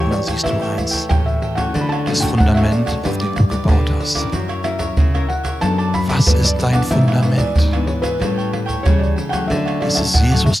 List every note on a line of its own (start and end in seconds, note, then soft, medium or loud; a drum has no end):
0.00 0.42 E3 medium
0.00 0.40 E4 medium
0.00 0.40 G4 medium
0.00 0.28 A4 medium
0.00 0.27 C#5 medium
0.00 0.40 C#5 medium
0.00 0.25 G5 medium
0.11 0.18 D5 medium
0.11 pandeiro medium
0.11 shaker medium
0.27 0.44 A4 medium
0.27 0.43 C#5 medium
0.27 0.43 G5 medium
0.27 pandeiro medium
0.27 tamborim medium
0.27 shaker medium
0.27 surdo soft
0.44 1.00 E3 medium
0.44 1.07 A3 medium
0.44 0.87 E4 medium
0.44 0.60 G4 soft
0.44 0.88 G4 medium
0.44 0.61 A4 soft
0.44 0.61 C#5 medium
0.44 0.88 C#5 medium
0.44 1.11 E5 loud
0.44 0.60 G5 medium
0.44 pandeiro medium
0.44 tamborim medium
0.44 shaker medium
0.44 surdo medium
0.62 0.77 A4 medium
0.62 0.77 C#5 medium
0.62 0.76 G5 medium
0.62 pandeiro soft
0.62 shaker soft
0.77 muted cavaquinho stroke soft
0.77 pandeiro medium
0.77 tamborim medium
0.77 shaker medium
0.77 surdo soft
0.91 1.08 A4 medium
0.91 1.08 C#5 medium
0.91 1.07 G5 medium
0.91 pandeiro medium
0.91 shaker medium
0.91 surdo soft
1.09 1.65 A2 medium
1.09 1.71 E3 medium
1.09 1.53 E4 medium
1.09 1.41 G4 medium
1.09 1.53 G4 medium
1.09 1.41 A4 medium
1.09 1.41 C#5 medium
1.09 1.54 C#5 medium
1.09 1.14 G5 loud
1.09 1.42 G5 medium
1.09 pandeiro medium
1.09 tamborim medium
1.09 shaker medium
1.09 surdo loud
1.26 1.56 E5 medium
1.26 pandeiro soft
1.26 shaker soft
1.42 1.57 G4 soft
1.42 1.57 A4 medium
1.42 1.57 C#5 soft
1.42 1.55 G5 medium
1.42 pandeiro medium
1.55 2.01 A3 medium
1.55 2.01 C#4 medium
1.55 2.01 F#4 medium
1.55 1.73 A4 medium
1.55 1.73 C#5 medium
1.55 1.80 F#5 medium
1.55 1.72 G5 medium
1.55 pandeiro medium
1.55 tamborim medium
1.55 shaker medium
1.55 surdo soft
1.75 2.36 D3 medium
1.75 1.90 D4 soft
1.75 1.90 A4 medium
1.75 1.90 C#5 medium
1.75 1.90 F#5 soft
1.75 pandeiro medium
1.75 shaker medium
1.75 surdo medium
1.81 1.89 B5 medium
1.89 2.06 F#5 medium
1.89 1.96 A5 loud
1.89 pandeiro soft
1.89 tamborim medium
1.89 shaker soft
1.93 2.07 A4 medium
1.93 2.07 C#5 medium
2.07 2.50 A3 medium
2.07 2.51 C#4 medium
2.07 2.51 F#4 medium
2.07 pandeiro medium
2.07 tamborim medium
2.07 shaker medium
2.20 2.38 A4 medium
2.20 2.38 C#5 medium
2.20 2.37 F#5 medium
2.20 2.25 G5 medium
2.20 pandeiro medium
2.20 shaker medium
2.20 surdo soft
2.38 2.66 G#2 medium
2.38 2.54 D4 medium
2.38 2.54 A4 medium
2.38 2.55 C#5 medium
2.38 2.55 F#5 loud
2.38 2.55 F#5 medium
2.38 pandeiro medium
2.38 shaker medium
2.38 surdo loud
2.54 2.99 A3 medium
2.54 3.00 C#4 medium
2.54 3.00 F#4 medium
2.54 2.87 A4 medium
2.54 2.86 C#5 medium
2.54 2.70 E5 loud
2.54 2.85 F#5 medium
2.54 pandeiro soft
2.54 tamborim medium
2.54 shaker soft
2.70 3.96 D5 medium
2.70 pandeiro medium
2.70 shaker medium
2.86 3.03 A4 medium
2.86 3.02 C#5 medium
2.86 3.02 F#5 medium
2.86 pandeiro medium
2.86 tamborim medium
2.86 shaker medium
2.86 surdo soft
3.04 3.59 G2 loud
3.04 3.66 G3 medium
3.04 3.19 D4 soft
3.04 3.46 D4 medium
3.04 3.19 G4 medium
3.04 3.46 G4 medium
3.04 3.20 B4 medium
3.04 3.46 B4 medium
3.04 3.19 D5 soft
3.04 pandeiro medium
3.04 tamborim medium
3.04 shaker medium
3.04 surdo medium
3.20 3.34 G4 soft
3.20 3.35 B4 medium
3.20 3.35 D5 medium
3.20 pandeiro soft
3.20 shaker soft
3.35 muted cavaquinho stroke soft
3.35 pandeiro medium
3.35 tamborim medium
3.35 shaker medium
3.35 surdo soft
3.50 3.67 G4 medium
3.50 3.67 B4 medium
3.50 3.66 D5 medium
3.50 pandeiro medium
3.50 shaker medium
3.50 surdo soft
3.69 4.30 D3 medium
3.69 3.99 D4 medium
3.69 4.00 G4 medium
3.69 3.99 G4 medium
3.69 4.00 B4 medium
3.69 4.01 B4 medium
3.69 4.01 D5 medium
3.69 pandeiro medium
3.69 tamborim medium
3.69 shaker medium
3.69 surdo loud
3.86 pandeiro soft
3.86 shaker soft
4.00 4.16 D4 soft
4.00 4.16 G4 medium
4.00 4.15 B4 medium
4.00 4.14 D5 soft
4.00 pandeiro medium
4.15 4.60 C#4 medium
4.15 4.60 E4 medium
4.15 4.32 G4 medium
4.15 4.60 A#4 medium
4.15 4.31 B4 medium
4.15 4.31 D5 medium
4.15 pandeiro medium
4.15 tamborim medium
4.15 shaker medium
4.15 surdo soft
4.32 4.88 F#2 loud
4.32 4.95 F#3 medium
4.32 4.48 F#4 soft
4.32 4.48 A#4 soft
4.32 4.48 C#5 medium
4.32 4.47 E5 medium
4.32 pandeiro medium
4.32 shaker medium
4.32 surdo medium
4.48 4.63 A#4 medium
4.48 4.63 C#5 medium
4.48 4.63 E5 medium
4.48 pandeiro soft
4.48 tamborim medium
4.48 shaker soft
4.63 5.08 C#4 medium
4.63 5.09 E4 medium
4.63 5.09 A#4 medium
4.63 5.31 E5 loud
4.63 muted cavaquinho stroke soft
4.63 pandeiro medium
4.63 tamborim medium
4.63 shaker medium
4.79 4.96 A#4 medium
4.79 4.96 C#5 medium
4.79 4.95 E5 medium
4.79 pandeiro medium
4.79 shaker medium
4.79 surdo soft
4.97 5.60 C#3 medium
4.97 5.13 F#4 soft
4.97 5.13 A#4 medium
4.97 5.13 C#5 medium
4.97 5.13 E5 medium
4.97 pandeiro medium
4.97 shaker medium
4.97 surdo loud
5.14 5.58 C#4 medium
5.14 5.58 E4 medium
5.14 5.58 A#4 medium
5.14 5.45 A#4 medium
5.14 5.43 C#5 medium
5.14 5.42 E5 medium
5.14 pandeiro soft
5.14 tamborim medium
5.14 shaker soft
5.29 5.59 F#5 medium
5.29 pandeiro medium
5.43 5.61 A#4 medium
5.43 5.60 C#5 medium
5.43 5.60 E5 medium
5.43 pandeiro medium
5.43 tamborim medium
5.43 shaker medium
5.43 surdo soft
5.61 6.17 F#2 medium
5.61 6.24 F#3 medium
5.61 6.04 B3 medium
5.61 5.77 D4 medium
5.61 6.04 D4 medium
5.61 5.77 A4 soft
5.61 6.05 A4 medium
5.61 5.78 B4 medium
5.61 5.78 D5 medium
5.61 5.77 A5 loud
5.61 pandeiro medium
5.61 tamborim medium
5.61 shaker medium
5.61 surdo medium
5.78 5.93 A4 medium
5.78 5.93 B4 medium
5.78 5.94 D5 medium
5.78 5.94 A5 medium
5.78 pandeiro soft
5.78 shaker soft
5.94 6.25 B5 loud
5.94 muted cavaquinho stroke soft
5.94 pandeiro medium
5.94 tamborim medium
5.94 shaker medium
5.94 surdo soft
6.08 6.26 A4 medium
6.08 6.25 B4 medium
6.08 6.24 D5 medium
6.08 pandeiro medium
6.08 shaker medium
6.08 surdo soft
6.26 6.82 G2 loud
6.26 6.74 F#3 medium
6.26 6.58 B3 medium
6.26 6.58 D4 medium
6.26 6.58 A4 medium
6.26 6.42 B4 medium
6.26 6.59 B4 medium
6.26 6.59 D5 medium
6.26 pandeiro medium
6.26 tamborim medium
6.26 shaker medium
6.26 surdo loud
6.44 6.52 D5 loud
6.44 pandeiro soft
6.44 shaker soft
6.59 6.74 D4 soft
6.59 6.74 A4 medium
6.59 6.74 B4 medium
6.59 6.73 D5 medium
6.59 pandeiro medium
6.59 shaker medium
6.73 7.18 E3 medium
6.73 7.19 B3 medium
6.73 7.19 D4 medium
6.73 6.91 A4 medium
6.73 6.90 B4 medium
6.73 6.90 D5 medium
6.73 6.78 F#5 loud
6.73 pandeiro medium
6.73 tamborim medium
6.73 shaker medium
6.73 surdo soft
6.91 7.54 G#2 medium
6.91 7.07 D4 medium
6.91 7.07 G#4 medium
6.91 7.07 B4 medium
6.91 7.36 E5 loud
6.91 7.07 E5 medium
6.91 pandeiro medium
6.91 shaker medium
6.91 surdo medium
7.08 7.22 G#4 medium
7.08 7.23 B4 medium
7.08 7.23 E5 medium
7.08 pandeiro soft
7.08 tamborim medium
7.08 shaker soft
7.23 7.55 E3 medium
7.23 7.55 B3 medium
7.23 7.55 D4 medium
7.23 muted cavaquinho stroke soft
7.23 pandeiro medium
7.23 tamborim medium
7.23 shaker medium
7.38 7.55 G#4 medium
7.38 7.55 B4 medium
7.38 7.84 D5 medium
7.38 7.54 E5 medium
7.38 pandeiro medium
7.38 shaker medium
7.38 surdo soft
7.56 8.18 G#2 medium
7.56 7.71 D4 medium
7.56 7.72 G#4 medium
7.56 7.72 B4 medium
7.56 7.72 E5 medium
7.56 pandeiro medium
7.56 shaker medium
7.56 surdo loud
7.73 8.17 E3 medium
7.73 8.17 B3 medium
7.73 8.17 D4 medium
7.73 8.04 G#4 medium
7.73 8.03 B4 medium
7.73 8.01 E5 medium
7.73 pandeiro soft
7.73 tamborim medium
7.73 shaker soft
7.87 7.92 C#5 medium
7.87 pandeiro medium
8.02 8.20 G#4 medium
8.02 8.87 B4 loud
8.02 8.19 B4 medium
8.02 8.19 E5 medium
8.02 pandeiro medium
8.02 tamborim medium
8.02 shaker medium
8.02 surdo soft
8.21 8.83 A2 medium
8.21 8.63 G3 medium
8.21 8.63 C#4 medium
8.21 8.64 E4 medium
8.21 8.36 G4 medium
8.21 8.36 A4 medium
8.21 8.36 C#5 medium
8.21 8.36 G5 medium
8.21 pandeiro medium
8.21 tamborim medium
8.21 shaker medium
8.21 surdo medium
8.37 8.51 A4 medium
8.37 8.52 C#5 medium
8.37 8.52 G5 medium
8.37 pandeiro soft
8.37 shaker soft
8.52 muted cavaquinho stroke soft
8.52 pandeiro medium
8.52 tamborim medium
8.66 8.84 A4 medium
8.66 8.83 C#5 medium
8.66 8.83 G5 medium
8.66 pandeiro medium
8.66 shaker medium
8.66 surdo soft
8.83 9.40 C#3 loud
8.83 9.47 E3 medium
8.83 9.16 G3 medium
8.83 9.17 C#4 medium
8.83 9.15 G4 medium
8.83 9.15 A4 medium
8.83 8.99 C#5 loud
8.83 9.16 C#5 medium
8.83 9.17 G5 medium
8.83 pandeiro medium
8.83 tamborim medium
8.83 shaker medium
8.83 surdo loud
8.87 9.17 E4 medium
8.99 9.07 D5 medium
9.03 pandeiro soft
9.03 shaker soft
9.16 9.32 G4 soft
9.16 9.31 A4 soft
9.16 9.30 C#5 medium
9.16 9.29 G5 soft
9.16 pandeiro medium
9.16 shaker medium
9.29 9.48 A4 medium
9.29 9.47 C#5 medium
9.29 9.48 F#5 medium
9.29 9.47 G5 medium
9.29 pandeiro medium
9.29 tamborim medium
9.29 shaker medium
9.29 surdo soft
9.33 9.77 F#3 medium
9.33 9.77 A3 medium
9.33 9.77 C#4 medium
9.47 10.12 D3 medium
9.47 9.64 D4 medium
9.47 9.65 A4 medium
9.47 9.65 C#5 medium
9.47 9.82 E5 medium
9.47 9.64 F#5 medium
9.47 pandeiro medium
9.47 shaker medium
9.47 surdo medium
9.65 9.79 A4 medium
9.65 9.79 C#5 medium
9.65 9.80 F#5 medium
9.65 pandeiro soft
9.65 tamborim medium
9.65 shaker soft
9.80 10.13 F#3 soft
9.80 10.13 A3 medium
9.80 10.13 C#4 medium
9.80 9.98 D5 medium
9.80 muted cavaquinho stroke soft
9.80 pandeiro medium
9.80 tamborim medium
9.95 10.12 A4 medium
9.95 10.12 C#5 medium
9.95 10.00 E5 medium
9.95 10.12 F#5 medium
9.95 pandeiro medium
9.95 shaker medium
9.95 surdo soft
10.12 10.54 A2 medium
10.12 10.28 D4 soft
10.12 10.29 A4 medium
10.12 10.29 C#5 soft
10.12 10.48 F#5 medium
10.12 10.29 F#5 medium
10.12 pandeiro medium
10.12 shaker medium
10.12 surdo loud
10.30 10.54 F#3 medium
10.30 10.54 A3 medium
10.30 10.54 A4 medium
10.30 10.54 C#5 medium
10.30 10.54 F#5 medium
10.30 pandeiro soft
10.30 tamborim medium
10.30 shaker soft
10.34 10.54 C#4 medium
10.46 10.51 E5 medium
10.46 pandeiro medium
10.46 shaker medium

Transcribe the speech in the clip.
und dann siehst du eins, das Fundament, auf dem du gebaut hast. Was ist dein Fundament? Ist es Jesus